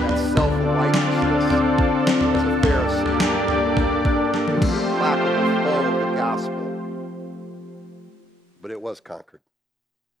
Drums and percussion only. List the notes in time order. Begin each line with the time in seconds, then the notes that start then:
0.09 floor tom
0.37 kick, floor tom
0.94 snare
1.22 floor tom
1.50 floor tom
1.78 kick
2.07 snare
2.21 floor tom
2.35 floor tom
2.63 kick, floor tom
3.06 floor tom
3.20 snare
3.48 floor tom
3.77 kick, floor tom
4.05 kick
4.34 snare
4.48 high tom
4.62 kick, crash